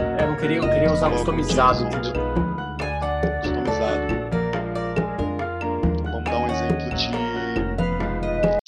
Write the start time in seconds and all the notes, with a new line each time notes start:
Already playing: A#1 F#3 F#4 A#4 D#5
0.00 A#3 C#4 F#4 F#5
0.19 A#3 A#4 C#5 A#5, muted nylon-string guitar stroke, high bongo, high conga, low conga
0.41 A#3 C#4 F#4 F#5 F#6, high bongo, high conga
0.62 F1 D#3 A#3 C#4 F#4 A#4 D#5, high bongo, low bongo, high conga, claves
0.85 B3 B4 B5, high bongo, high conga
1.05 B2 D#3 F3 G#3 D#4 F4 G#4 B4 F5, high bongo, high conga
1.27 G#4 B4, high conga
1.49 G#3 G#4 G#5, high bongo, high conga, claves
1.71 B1 D#3 G#3 D#4 F4, high bongo, high conga
1.92 F4 F5 F6, muted nylon-string guitar stroke, high bongo, high conga
2.13 B1 D#3 G#3 B3 D#4 F4 B4 B5, high bongo, high conga, claves
2.35 D2 G#3 D#4 F4, high bongo, low bongo, high conga
2.58 F#5 F#6, high bongo, high conga
2.78 D3 A3 D4 F#4 D5 G#5, high bongo, high conga, claves
3.01 D4 D5 F#5 D6, high conga
3.23 high bongo, high conga
3.43 D2 F#3 A3 D4 F#4 F#5, high bongo, high conga, low conga, claves
3.64 A3 A4 D5 A5, muted nylon-string guitar stroke, high bongo, high conga, low conga
3.86 A3 D4 F#4 F#5 F#6, high bongo, high conga
4.09 A#1 D3 A3 D4 F#4, high bongo, low bongo, high conga, claves
4.31 A#3 A#4 D5 A#5, high bongo, high conga
4.53 F3 G#3 D4 F4 F5, high bongo, high conga
4.75 A#4 D5, high conga
4.96 G#3 G#4 G#5, high bongo, high conga, claves
5.18 F2 G#3 D4 F4 A#4, high bongo, high conga
5.39 F4 F5 F6, muted nylon-string guitar stroke, high bongo, high conga
5.61 G#3 A#3 D4 F4 A#4 A#5, high bongo, high conga, claves
5.83 D#2 F3 G#3 D4 F4, high bongo, low bongo, high conga
6.05 F#5 F#6, high bongo, high conga
6.25 D#3 A#3 C#4 F#4 D#5 G#5, high bongo, high conga, claves
6.48 C#4 C#5 D#5 F#5 C#6, high conga
6.70 high bongo, high conga
6.91 A#1 F#3 A#3 C#4 F#4 F#5, high bongo, high conga, low conga, claves
7.13 A#3 A#4 C#5 A#5, muted nylon-string guitar stroke, high bongo, high conga
7.34 A#3 C#4 F#4 F#5 F#6, high bongo, high conga
7.56 F1 D#3 A#3 C#4 F#4, high bongo, low bongo, high conga, claves
7.78 B3 B4 F5 B5, high bongo, high conga
7.99 B2 D#3 F3 G#3 D#4 F4 F5, high bongo, high conga
8.22 B4 D#5, high conga
8.43 G#3 G#4 G#5, high bongo, high conga, claves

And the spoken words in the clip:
É, não queria, eu queria usar customizado, entendeu? Customizado. Então vamos dar um exemplo de.